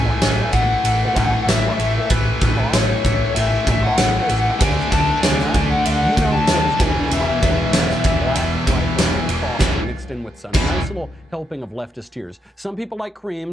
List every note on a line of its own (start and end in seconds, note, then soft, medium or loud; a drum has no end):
0.00 0.23 A2 medium
0.00 0.24 E3 medium
0.00 0.25 A3 medium
0.00 0.52 G#5 loud
0.21 0.41 A1 medium
0.21 0.52 A2 medium
0.21 0.53 E3 medium
0.21 snare loud
0.21 ride medium
0.25 0.54 A3 medium
0.52 0.73 A1 medium
0.52 0.83 A2 medium
0.52 0.84 E3 medium
0.52 0.85 A3 medium
0.52 1.49 F#5 loud
0.52 kick medium
0.52 ride medium
0.84 1.03 A1 medium
0.84 1.15 A2 medium
0.84 1.16 E3 loud
0.84 1.17 A3 loud
0.84 ride medium
1.16 1.35 A1 medium
1.16 1.46 A2 medium
1.16 1.47 E3 medium
1.16 1.48 A3 loud
1.16 kick medium
1.16 ride medium
1.47 1.66 A1 medium
1.47 1.78 A2 medium
1.47 1.79 E3 medium
1.47 1.80 A3 medium
1.47 2.12 E5 medium
1.47 snare loud
1.47 ride medium
1.78 1.98 A1 medium
1.78 2.10 A2 medium
1.78 2.10 E3 medium
1.78 2.12 A3 loud
1.78 ride medium
2.10 2.30 A1 loud
2.10 2.41 A2 loud
2.10 2.42 E3 loud
2.10 2.43 A3 loud
2.10 2.75 B4 medium
2.10 kick loud
2.10 ride medium
2.41 2.61 A1 medium
2.41 2.72 A2 medium
2.41 2.73 E3 medium
2.41 2.74 A3 medium
2.41 kick medium
2.41 ride medium
2.73 2.92 A1 medium
2.73 3.03 A2 medium
2.73 3.04 E3 medium
2.73 3.04 A3 medium
2.73 3.34 C#5 medium
2.73 snare loud
2.73 ride medium
3.04 3.24 A1 medium
3.04 3.34 A2 medium
3.04 3.35 E3 medium
3.04 3.36 A3 medium
3.04 kick medium
3.04 ride medium
3.35 3.55 A1 medium
3.35 3.65 A2 loud
3.35 3.66 E3 loud
3.35 3.66 A3 loud
3.35 3.67 E5 loud
3.35 ride medium
3.66 3.86 A1 medium
3.66 3.97 A2 loud
3.66 3.98 E3 medium
3.66 3.98 A3 medium
3.66 3.84 E5 medium
3.66 kick medium
3.66 ride medium
3.84 4.59 F#5 loud
3.97 4.17 A1 medium
3.97 4.27 A2 medium
3.97 4.28 E3 medium
3.97 4.28 A3 medium
3.97 snare loud
3.97 ride loud
4.28 4.49 A1 medium
4.28 4.58 A2 medium
4.28 4.59 E3 medium
4.28 4.59 A3 medium
4.28 ride medium
4.60 4.80 D2 loud
4.60 4.91 D3 loud
4.60 4.92 A3 loud
4.60 4.92 D4 loud
4.60 4.91 G#5 loud
4.60 kick loud
4.60 ride loud
4.91 5.11 D2 medium
4.91 5.23 D3 medium
4.91 5.23 A3 medium
4.91 5.24 D4 medium
4.91 5.21 A5 loud
4.91 kick medium
4.91 ride medium
5.21 5.42 D2 medium
5.21 5.54 D3 medium
5.21 5.54 A3 medium
5.21 5.55 D4 medium
5.21 5.70 G#5 loud
5.21 snare loud
5.21 ride medium
5.39 snare soft
5.54 5.74 D2 medium
5.54 5.85 D3 medium
5.54 5.86 A3 medium
5.54 5.87 D4 medium
5.54 kick medium
5.54 ride medium
5.71 5.85 F#5 medium
5.85 6.05 D2 medium
5.85 6.16 D3 medium
5.85 6.17 A3 loud
5.85 6.17 D4 loud
5.85 6.30 F#5 medium
5.85 ride medium
6.17 6.37 D2 medium
6.17 6.47 D3 medium
6.17 6.48 A3 medium
6.17 6.48 D4 medium
6.17 kick medium
6.17 ride medium
6.32 6.48 A5 medium
6.47 6.67 D#2 medium
6.47 6.77 D3 medium
6.47 6.78 A3 medium
6.47 6.78 D4 medium
6.47 snare loud
6.47 ride medium
6.52 6.81 A5 medium
6.80 6.99 E1 medium
6.80 7.10 E2 loud
6.80 7.11 B2 loud
6.80 7.10 E3 loud
6.80 7.13 G#5 loud
6.80 kick loud
6.80 ride medium
7.10 7.30 E1 medium
7.10 7.41 E2 medium
7.10 7.41 B2 medium
7.10 7.42 E3 loud
7.10 8.95 E5 medium
7.10 ride medium
7.42 7.62 E1 medium
7.42 7.71 E2 medium
7.42 7.72 B2 medium
7.42 7.73 E3 medium
7.42 kick medium
7.42 ride medium
7.72 7.93 E1 medium
7.72 8.02 E2 medium
7.72 8.03 B2 medium
7.72 8.04 E3 medium
7.72 snare loud
7.72 ride medium
7.90 snare soft
8.03 8.24 E1 medium
8.03 8.35 E2 medium
8.03 8.35 B2 medium
8.03 8.36 E3 medium
8.03 kick medium
8.03 ride medium
8.35 8.55 E1 loud
8.35 8.67 E2 medium
8.35 8.67 B2 loud
8.35 8.68 E3 loud
8.35 ride loud
8.67 8.86 E1 medium
8.67 8.98 E2 medium
8.67 9.00 B2 loud
8.67 9.00 E3 loud
8.67 kick medium
8.67 ride medium
8.98 9.18 E1 loud
8.98 9.29 E2 medium
8.98 9.30 B2 medium
8.98 9.31 E3 medium
8.98 snare loud
8.98 ride medium
9.28 9.48 E1 medium
9.28 9.59 E2 medium
9.28 9.60 B2 medium
9.28 9.60 E3 loud
9.28 ride medium
9.59 9.78 E1 loud
9.59 9.79 E2 loud
9.59 9.79 B2 medium
9.59 9.80 E3 loud
9.59 kick loud
9.59 snare medium
10.53 10.83 E1 loud
10.53 10.79 E2 loud
10.53 10.79 B2 loud
10.53 10.80 E3 loud
10.53 kick loud
10.53 crash medium